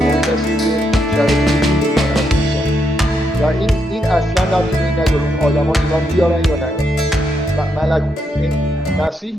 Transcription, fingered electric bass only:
0, 0, Header, 1, 2, 480
1, 0, Start_track
1, 0, Tempo, 688073
1, 1611, Time_signature, 4, 2, 24, 8
1, 6330, End_track
2, 0, Start_track
2, 0, Title_t, "Fingered electric bass"
2, 0, Program_c, 0, 33
2, 0, Note_on_c, 0, 38, 112
2, 623, Note_off_c, 0, 38, 0
2, 781, Note_on_c, 0, 45, 101
2, 870, Note_off_c, 0, 45, 0
2, 888, Note_on_c, 0, 37, 91
2, 997, Note_off_c, 0, 37, 0
2, 1020, Note_on_c, 0, 38, 87
2, 1110, Note_off_c, 0, 38, 0
2, 1127, Note_on_c, 0, 38, 85
2, 1237, Note_off_c, 0, 38, 0
2, 1368, Note_on_c, 0, 37, 88
2, 1565, Note_off_c, 0, 37, 0
2, 1611, Note_on_c, 0, 38, 103
2, 1808, Note_off_c, 0, 38, 0
2, 1846, Note_on_c, 0, 38, 82
2, 2045, Note_off_c, 0, 38, 0
2, 2094, Note_on_c, 0, 37, 72
2, 2289, Note_off_c, 0, 37, 0
2, 2327, Note_on_c, 0, 35, 75
2, 2722, Note_off_c, 0, 35, 0
2, 2808, Note_on_c, 0, 33, 80
2, 3005, Note_off_c, 0, 33, 0
2, 3051, Note_on_c, 0, 33, 88
2, 3247, Note_off_c, 0, 33, 0
2, 3292, Note_on_c, 0, 37, 91
2, 3488, Note_off_c, 0, 37, 0
2, 3533, Note_on_c, 0, 38, 110
2, 3729, Note_off_c, 0, 38, 0
2, 3772, Note_on_c, 0, 38, 90
2, 3968, Note_off_c, 0, 38, 0
2, 4015, Note_on_c, 0, 38, 80
2, 4210, Note_off_c, 0, 38, 0
2, 4254, Note_on_c, 0, 40, 76
2, 4647, Note_off_c, 0, 40, 0
2, 4731, Note_on_c, 0, 38, 76
2, 4928, Note_off_c, 0, 38, 0
2, 4974, Note_on_c, 0, 38, 78
2, 5170, Note_off_c, 0, 38, 0
2, 5211, Note_on_c, 0, 31, 67
2, 5409, Note_off_c, 0, 31, 0
2, 5454, Note_on_c, 0, 38, 99
2, 5651, Note_off_c, 0, 38, 0
2, 5826, Note_on_c, 0, 38, 85
2, 6330, Note_off_c, 0, 38, 0
2, 6330, End_track
0, 0, End_of_file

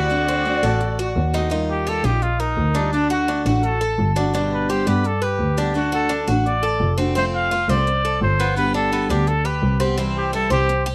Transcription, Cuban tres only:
0, 0, Header, 1, 2, 480
1, 0, Start_track
1, 0, Key_signature, 1, "major"
1, 0, Tempo, 352941
1, 140, Time_signature, 4, 2, 24, 8
1, 14885, End_track
2, 0, Start_track
2, 0, Title_t, "Cuban tres"
2, 0, Program_c, 0, 25
2, 0, Note_on_c, 0, 66, 74
2, 369, Note_off_c, 0, 66, 0
2, 386, Note_on_c, 0, 60, 77
2, 849, Note_off_c, 0, 60, 0
2, 857, Note_on_c, 0, 69, 68
2, 1324, Note_off_c, 0, 69, 0
2, 1347, Note_on_c, 0, 66, 76
2, 1809, Note_off_c, 0, 66, 0
2, 1823, Note_on_c, 0, 63, 77
2, 2041, Note_off_c, 0, 63, 0
2, 2057, Note_on_c, 0, 63, 70
2, 2524, Note_off_c, 0, 63, 0
2, 2539, Note_on_c, 0, 67, 68
2, 2772, Note_off_c, 0, 67, 0
2, 2774, Note_on_c, 0, 75, 64
2, 3242, Note_off_c, 0, 75, 0
2, 3260, Note_on_c, 0, 70, 75
2, 3725, Note_off_c, 0, 70, 0
2, 3736, Note_on_c, 0, 62, 73
2, 4203, Note_off_c, 0, 62, 0
2, 4217, Note_on_c, 0, 66, 70
2, 4451, Note_off_c, 0, 66, 0
2, 4464, Note_on_c, 0, 62, 74
2, 4695, Note_off_c, 0, 62, 0
2, 4704, Note_on_c, 0, 66, 64
2, 5167, Note_off_c, 0, 66, 0
2, 5181, Note_on_c, 0, 69, 76
2, 5646, Note_off_c, 0, 69, 0
2, 5660, Note_on_c, 0, 62, 85
2, 5893, Note_off_c, 0, 62, 0
2, 5911, Note_on_c, 0, 62, 78
2, 6371, Note_off_c, 0, 62, 0
2, 6386, Note_on_c, 0, 67, 74
2, 6616, Note_off_c, 0, 67, 0
2, 6622, Note_on_c, 0, 74, 69
2, 7087, Note_off_c, 0, 74, 0
2, 7095, Note_on_c, 0, 71, 71
2, 7563, Note_off_c, 0, 71, 0
2, 7586, Note_on_c, 0, 62, 81
2, 8049, Note_off_c, 0, 62, 0
2, 8054, Note_on_c, 0, 66, 73
2, 8287, Note_on_c, 0, 62, 77
2, 8290, Note_off_c, 0, 66, 0
2, 8526, Note_off_c, 0, 62, 0
2, 8534, Note_on_c, 0, 66, 74
2, 9003, Note_off_c, 0, 66, 0
2, 9014, Note_on_c, 0, 69, 71
2, 9483, Note_off_c, 0, 69, 0
2, 9487, Note_on_c, 0, 60, 80
2, 9711, Note_off_c, 0, 60, 0
2, 9727, Note_on_c, 0, 60, 68
2, 10199, Note_off_c, 0, 60, 0
2, 10218, Note_on_c, 0, 65, 68
2, 10452, Note_off_c, 0, 65, 0
2, 10463, Note_on_c, 0, 72, 71
2, 10928, Note_off_c, 0, 72, 0
2, 10944, Note_on_c, 0, 69, 69
2, 11408, Note_off_c, 0, 69, 0
2, 11420, Note_on_c, 0, 59, 80
2, 11885, Note_off_c, 0, 59, 0
2, 11891, Note_on_c, 0, 62, 71
2, 12128, Note_off_c, 0, 62, 0
2, 12140, Note_on_c, 0, 59, 77
2, 12373, Note_off_c, 0, 59, 0
2, 12379, Note_on_c, 0, 62, 70
2, 12845, Note_off_c, 0, 62, 0
2, 12851, Note_on_c, 0, 67, 70
2, 13320, Note_off_c, 0, 67, 0
2, 13326, Note_on_c, 0, 60, 83
2, 13550, Note_off_c, 0, 60, 0
2, 13567, Note_on_c, 0, 60, 77
2, 14039, Note_off_c, 0, 60, 0
2, 14049, Note_on_c, 0, 64, 67
2, 14279, Note_off_c, 0, 64, 0
2, 14284, Note_on_c, 0, 72, 69
2, 14757, Note_off_c, 0, 72, 0
2, 14770, Note_on_c, 0, 67, 79
2, 14885, Note_off_c, 0, 67, 0
2, 14885, End_track
0, 0, End_of_file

